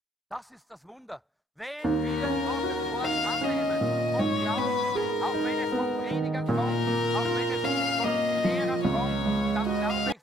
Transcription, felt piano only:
1.84 4.15 D#2 soft
2.24 2.87 C#4 soft
2.63 3.26 F#4 soft
3.02 3.65 D#4 soft
3.41 4.03 C#4 soft
3.81 4.19 A#2 soft
4.19 6.45 G#2 soft
4.57 5.19 B3 soft
4.95 5.57 G#4 soft
5.33 5.95 D#4 soft
5.72 6.33 B3 soft
6.11 6.49 D#3 soft
6.49 8.80 A#2 medium
6.87 7.49 A#3 soft
7.25 7.88 F4 soft
7.64 8.27 C#4 soft
8.04 8.68 A#3 soft
8.44 8.85 F3 soft
8.85 10.12 C#2 soft
9.26 9.91 G#3 soft
9.66 10.12 F#4 soft
10.06 10.12 C#4 soft

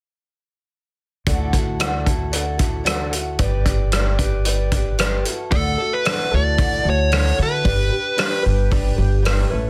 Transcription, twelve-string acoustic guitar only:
1.27 1.54 D3 medium
1.27 1.54 D4 medium
1.27 1.55 E4 medium
1.27 1.54 F#4 medium
1.27 1.53 A4 medium
1.54 1.80 E4 soft
1.54 1.80 F#4 soft
1.54 1.80 A4 medium
1.79 2.06 D3 medium
1.79 2.07 D4 medium
1.79 2.07 E4 medium
1.79 2.07 F#4 medium
1.79 2.05 A4 medium
2.06 2.33 E4 soft
2.06 2.32 F#4 soft
2.06 2.33 A4 medium
2.31 2.59 D4 soft
2.31 2.59 E4 medium
2.31 2.60 F#4 soft
2.31 2.57 A4 medium
2.58 2.84 E4 soft
2.58 2.84 F#4 soft
2.58 2.85 A4 soft
2.84 3.12 D3 medium
2.84 3.12 D4 medium
2.84 3.12 E4 medium
2.84 3.12 F#4 medium
2.84 3.10 A4 medium
3.11 3.39 E4 soft
3.11 3.39 F#4 soft
3.11 3.39 A4 soft
3.39 3.66 G3 medium
3.39 3.66 G4 medium
3.39 3.66 B4 medium
3.39 3.64 D5 medium
3.65 3.93 B4 soft
3.65 3.92 D5 soft
3.69 3.92 G4 soft
3.92 4.19 G3 medium
3.92 4.20 G4 medium
3.92 4.19 B4 medium
3.92 4.18 D5 medium
4.19 4.45 G4 soft
4.19 4.46 B4 medium
4.19 4.46 D5 medium
4.44 4.72 G3 soft
4.44 4.73 G4 medium
4.44 4.73 B4 medium
4.44 4.72 D5 medium
4.73 4.98 G4 soft
4.73 4.98 B4 soft
4.73 4.99 D5 medium
4.98 5.25 G3 medium
4.98 5.26 G4 medium
4.98 5.26 B4 medium
4.98 5.25 D5 medium
5.25 5.52 E4 soft
5.25 5.52 A4 soft
5.29 5.52 F#4 soft
5.51 5.79 D3 medium
5.51 5.79 D4 medium
5.51 5.79 E4 medium
5.51 5.79 F#4 medium
5.51 5.77 A4 medium
5.78 6.06 E4 soft
5.78 6.05 F#4 soft
5.78 6.05 A4 soft
6.05 6.32 D4 medium
6.05 6.32 E4 medium
6.05 6.32 F#4 medium
6.05 6.30 A4 medium
6.31 6.59 E4 soft
6.31 6.58 F#4 soft
6.31 6.58 A4 soft
6.57 6.85 D3 medium
6.57 6.85 D4 medium
6.57 6.84 E4 medium
6.57 6.85 F#4 medium
6.57 6.82 A4 medium
6.83 7.11 E4 soft
6.83 7.11 F#4 soft
6.83 7.11 A4 soft
7.11 7.38 D4 medium
7.11 7.38 E4 medium
7.11 7.38 F#4 medium
7.11 7.37 A4 medium
7.38 7.65 E4 soft
7.38 7.64 F#4 soft
7.38 7.65 A4 soft
7.63 7.91 G3 medium
7.63 7.92 D4 medium
7.63 7.91 G4 medium
7.63 7.89 B4 medium
7.90 8.16 D4 soft
7.90 8.17 G4 soft
7.90 8.18 B4 soft
8.16 8.44 G3 medium
8.16 8.44 D4 medium
8.16 8.43 G4 medium
8.16 8.42 B4 medium
8.43 8.70 D4 soft
8.43 8.71 G4 medium
8.43 8.70 B4 medium
8.71 8.98 G3 medium
8.71 8.98 D4 medium
8.71 8.97 G4 medium
8.71 8.95 B4 medium
8.96 9.23 D4 soft
8.96 9.24 G4 soft
8.96 9.24 B4 medium
9.22 9.50 G3 medium
9.22 9.51 D4 medium
9.22 9.51 G4 medium
9.22 9.49 B4 medium
9.50 9.69 A3 soft
9.50 9.69 C#4 soft
9.50 9.69 E4 soft
9.50 9.69 B4 medium

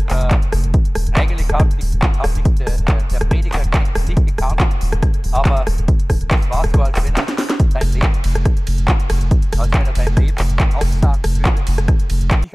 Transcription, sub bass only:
0.10 0.20 F1 loud
0.21 0.31 F1 medium
0.52 0.63 F1 loud
0.64 0.74 F1 medium
0.95 1.06 D#1 loud
1.07 1.17 D#1 medium
1.38 1.49 D#1 loud
1.49 1.59 D#1 medium
1.81 1.92 D#1 loud
1.92 2.02 D#1 medium
2.24 2.35 D#1 loud
2.35 2.45 D#1 medium
2.67 2.77 D#1 loud
2.78 2.88 D#1 medium
3.10 3.20 D#1 loud
3.21 3.31 D#1 medium
3.53 3.63 D#1 loud
3.64 3.74 D#1 medium
3.95 4.06 D#1 loud
4.07 4.17 D#1 medium
4.38 4.49 D#1 loud
4.49 4.59 D#1 medium
4.81 4.92 D#1 loud
4.92 5.02 D#1 medium
5.24 5.35 D#1 loud
5.35 5.45 D#1 medium
5.67 5.77 D#1 loud
5.78 5.88 D#1 medium
6.10 6.20 D#1 loud
6.21 6.31 D#1 medium
6.52 6.63 D#1 loud
6.64 6.74 D#1 medium
6.95 7.06 D#1 loud
7.07 7.17 D#1 medium
7.81 7.92 F1 loud
7.92 8.02 F1 medium
8.24 8.35 F1 loud
8.35 8.45 F1 medium
8.67 8.78 F1 loud
8.78 8.88 F1 medium
9.10 9.20 F1 loud
9.21 9.31 F1 medium
9.52 9.63 F1 loud
9.64 9.74 F1 medium
9.95 10.06 F1 loud
10.07 10.17 F1 medium
10.38 10.49 F1 loud
10.50 10.59 F1 medium
10.81 10.92 F1 loud
10.92 11.02 F1 medium
11.24 11.35 F1 loud
11.35 11.45 F1 medium
11.67 11.77 F1 loud
11.78 11.88 F1 medium
12.10 12.20 F1 loud
12.21 12.31 F1 medium

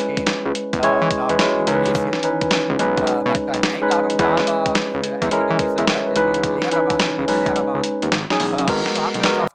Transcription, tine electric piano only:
0.00 0.78 G#3 medium
0.00 0.75 C#4 medium
0.00 0.76 E4 medium
0.00 0.76 B4 medium
0.83 1.24 G#3 loud
0.83 1.24 C#4 medium
0.83 1.24 E4 medium
0.83 1.24 C#5 loud
1.29 1.37 G#3 medium
1.29 1.38 C#4 medium
1.29 1.38 E4 medium
1.29 1.38 B4 medium
1.39 1.67 G#3 medium
1.39 1.66 C#4 medium
1.39 1.67 E4 medium
1.39 1.67 F#4 medium
1.67 2.19 E3 medium
1.67 2.19 C#4 medium
1.67 2.20 D#4 medium
1.67 1.76 A#4 medium
1.75 2.23 B4 loud
2.23 2.32 D#3 medium
2.23 2.78 C#4 medium
2.23 2.79 D#4 medium
2.23 2.79 B4 medium
2.30 2.82 E3 medium
2.79 3.69 G#3 medium
2.79 3.69 C#4 medium
2.79 3.69 D#4 medium
2.79 3.70 B4 medium
3.82 4.16 G#3 medium
3.82 4.17 C#4 medium
3.82 4.17 D#4 medium
3.82 4.17 B4 loud
4.19 5.24 G#3 medium
4.19 5.24 C#4 medium
4.19 5.24 E4 medium
4.19 5.24 B4 medium
5.31 5.72 G#3 medium
5.31 5.73 C#4 medium
5.31 5.73 E4 medium
5.31 5.60 A#4 loud
5.60 5.77 B4 medium
5.79 5.87 E5 medium
5.88 6.05 C#5 medium
6.07 6.16 B4 medium
6.16 6.68 E3 medium
6.16 6.68 C#4 medium
6.16 6.68 D#4 medium
6.16 6.69 B4 loud
6.72 7.28 E3 medium
6.72 7.27 C#4 medium
6.72 7.27 D#4 medium
6.72 7.28 B4 medium
7.28 8.06 G#3 medium
7.28 8.06 C#4 medium
7.28 8.07 D#4 medium
7.28 8.07 B4 medium
8.30 8.65 F#3 medium
8.30 8.65 C#4 medium
8.30 8.65 D#4 medium
8.30 8.66 G#4 loud
8.68 9.20 G#3 medium
8.68 9.20 B3 medium
8.68 9.21 F#4 medium
8.68 9.21 A#4 loud
9.24 9.47 G#3 medium
9.24 9.47 B3 medium
9.24 9.47 F#4 medium
9.24 9.47 A#4 medium

